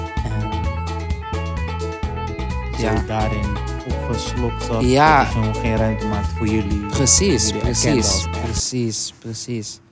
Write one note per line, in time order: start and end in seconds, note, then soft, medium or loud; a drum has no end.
0.06 0.18 A4 medium
0.06 closed hi-hat soft
0.06 maracas soft
0.17 0.45 A1 medium
0.17 kick medium
0.17 cross-stick medium
0.17 closed hi-hat soft
0.17 low agogo medium
0.17 maracas medium
0.31 0.41 B4 medium
0.40 0.56 E4 soft
0.40 0.64 A4 medium
0.40 muted steel-string acoustic guitar stroke medium
0.40 closed hi-hat soft
0.52 1.17 E2 medium
0.52 cross-stick medium
0.52 closed hi-hat soft
0.52 low agogo medium
0.64 0.76 C#5 medium
0.64 kick medium
0.64 closed hi-hat soft
0.64 maracas medium
0.77 0.98 A4 medium
0.87 1.02 E4 soft
0.87 1.01 A4 medium
0.87 cross-stick medium
0.87 closed hi-hat soft
0.87 low agogo medium
0.87 maracas loud
0.99 1.22 G#4 medium
0.99 closed hi-hat soft
0.99 maracas soft
1.10 kick medium
1.10 closed hi-hat soft
1.10 maracas medium
1.23 1.34 A4 medium
1.32 1.88 E2 medium
1.32 1.49 E4 soft
1.32 1.47 A4 medium
1.32 1.56 C#5 medium
1.32 cross-stick medium
1.32 closed hi-hat soft
1.32 low agogo medium
1.32 maracas medium
1.45 closed hi-hat soft
1.45 maracas soft
1.57 1.68 B4 medium
1.57 kick medium
1.57 closed hi-hat soft
1.57 maracas medium
1.68 1.91 A4 medium
1.68 cross-stick medium
1.68 low agogo medium
1.79 1.96 E4 soft
1.79 1.95 A4 medium
1.79 closed hi-hat soft
1.79 maracas medium
1.92 2.03 A4 medium
1.92 closed hi-hat soft
1.92 maracas soft
2.03 2.31 E1 medium
2.03 2.18 B3 medium
2.03 2.18 E4 medium
2.03 2.19 G#4 medium
2.03 kick medium
2.03 cross-stick medium
2.03 closed hi-hat soft
2.03 low agogo medium
2.03 maracas medium
2.16 2.27 A4 medium
2.27 2.42 E4 soft
2.27 2.41 G#4 medium
2.27 2.50 G#4 medium
2.27 closed hi-hat medium
2.38 3.03 B1 medium
2.38 cross-stick medium
2.38 closed hi-hat soft
2.38 low agogo medium
2.50 2.62 B4 medium
2.50 kick medium
2.50 closed hi-hat soft
2.50 maracas medium
2.63 2.85 G#4 medium
2.73 2.88 E4 soft
2.73 2.88 G#4 medium
2.73 cross-stick medium
2.73 closed hi-hat soft
2.73 low agogo medium
2.85 3.08 F#4 medium
2.85 closed hi-hat soft
2.85 maracas soft
2.96 kick medium
2.96 closed hi-hat soft
2.96 maracas medium
3.09 3.20 G#4 medium
3.20 3.76 B1 medium
3.20 3.35 E4 soft
3.20 3.34 G#4 medium
3.20 3.43 C#5 medium
3.20 cross-stick medium
3.20 closed hi-hat soft
3.20 low agogo medium
3.20 maracas medium
3.32 closed hi-hat soft
3.32 maracas soft
3.43 3.55 B4 medium
3.43 kick medium
3.43 closed hi-hat soft
3.43 maracas medium
3.56 3.78 G#4 medium
3.56 cross-stick medium
3.56 low agogo medium
3.66 3.82 E4 soft
3.66 3.81 G#4 medium
3.66 closed hi-hat soft
3.66 maracas medium
3.79 3.90 G#4 medium
3.79 closed hi-hat soft
3.79 maracas soft
3.89 4.18 D2 medium
3.89 4.04 F#3 medium
3.89 4.04 B3 medium
3.89 4.05 D4 medium
3.89 4.05 A4 medium
3.89 kick medium
3.89 cross-stick medium
3.89 closed hi-hat soft
3.89 low agogo medium
3.89 maracas medium
4.02 4.13 B4 medium
4.12 4.28 B3 soft
4.12 4.28 D4 soft
4.12 4.27 A4 medium
4.12 4.36 A4 medium
4.12 closed hi-hat soft
4.12 maracas medium
4.25 4.90 A1 medium
4.25 cross-stick medium
4.25 closed hi-hat soft
4.25 low agogo medium
4.25 maracas soft
4.36 4.49 B4 medium
4.36 kick medium
4.36 closed hi-hat soft
4.36 maracas medium
4.49 4.71 A4 medium
4.60 4.75 B3 soft
4.60 4.75 D4 soft
4.60 4.75 A4 medium
4.60 cross-stick medium
4.60 closed hi-hat soft
4.60 low agogo medium
4.60 maracas medium
4.73 4.95 G#4 medium
4.73 closed hi-hat soft
4.73 maracas soft
4.83 kick medium
4.83 closed hi-hat soft
4.83 maracas medium
4.97 5.07 A4 medium
5.06 5.62 A1 medium
5.06 5.22 B3 soft
5.06 5.22 D4 soft
5.06 5.21 A4 soft
5.06 5.30 C#5 medium
5.06 cross-stick medium
5.06 closed hi-hat soft
5.06 low agogo medium
5.06 maracas medium
5.18 closed hi-hat soft
5.18 maracas soft
5.31 5.42 B4 medium
5.31 kick medium
5.31 closed hi-hat soft
5.31 maracas medium
5.43 5.65 A4 medium
5.43 cross-stick medium
5.43 low agogo medium
5.54 5.69 B3 soft
5.54 5.69 D4 soft
5.54 5.68 A4 medium
5.54 closed hi-hat soft
5.54 maracas medium
5.66 5.77 A4 medium
5.66 kick medium
5.66 closed hi-hat soft
5.66 maracas soft
5.77 6.05 A1 medium
5.77 5.92 C#4 medium
5.77 5.92 E4 medium
5.77 5.93 A4 medium
5.77 kick medium
5.77 cross-stick medium
5.77 closed hi-hat soft
5.77 low agogo medium
5.77 maracas medium
5.89 6.00 B4 medium
6.01 6.16 E4 soft
6.01 6.15 A4 medium
6.01 6.23 A4 medium
6.01 closed hi-hat soft
6.01 maracas medium
6.12 6.77 E2 medium
6.12 cross-stick medium
6.12 closed hi-hat soft
6.12 low agogo medium
6.23 kick medium
6.23 closed hi-hat soft
6.23 maracas medium
6.37 6.58 A4 medium
6.47 6.63 E4 soft
6.47 6.62 A4 medium
6.47 cross-stick medium
6.47 closed hi-hat soft
6.47 low agogo medium
6.47 maracas medium
6.60 6.82 G#4 medium
6.60 closed hi-hat soft
6.70 kick medium
6.70 closed hi-hat soft
6.70 maracas medium
6.83 6.94 A4 medium
6.93 7.49 E2 medium
6.93 7.09 E4 soft
6.93 7.08 A4 medium
6.93 7.16 C#5 medium
6.93 cross-stick medium
6.93 closed hi-hat soft
6.93 low agogo medium
6.93 maracas medium
7.06 closed hi-hat soft
7.06 maracas soft
7.17 7.29 B4 medium
7.17 kick medium
7.17 closed hi-hat soft
7.17 maracas medium
7.29 7.51 A4 medium
7.29 cross-stick medium
7.29 low agogo medium
7.41 7.56 E4 soft
7.41 7.55 A4 medium
7.41 closed hi-hat soft
7.52 7.64 A4 medium
7.52 closed hi-hat soft
7.52 maracas soft
7.64 7.91 A1 medium
7.64 kick medium
7.64 cross-stick medium
7.64 closed hi-hat soft
7.64 low agogo medium
7.64 maracas medium
7.77 7.87 B4 medium
7.87 8.03 E4 soft
7.87 8.10 A4 medium
7.87 closed hi-hat soft
7.87 maracas medium
7.98 8.60 E2 medium
7.98 cross-stick medium
7.98 closed hi-hat soft
7.98 low agogo medium
8.10 8.22 C#5 medium
8.10 kick medium
8.10 closed hi-hat soft
8.10 maracas medium
8.23 8.45 A4 medium
8.33 8.49 E4 soft
8.33 8.48 A4 soft
8.33 cross-stick medium
8.33 closed hi-hat soft
8.33 low agogo medium
8.33 maracas loud
8.45 8.60 G#4 medium
8.45 closed hi-hat soft
8.45 maracas soft
8.56 closed hi-hat soft
8.56 maracas medium